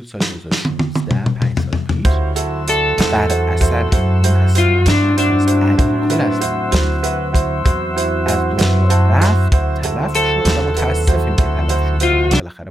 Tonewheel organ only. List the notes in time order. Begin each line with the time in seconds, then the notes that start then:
2.05 G3 C#4 F4
2.37 F#3 C4 E5
5.79 F#3 C4 E4
9.53 F#3 C4 E5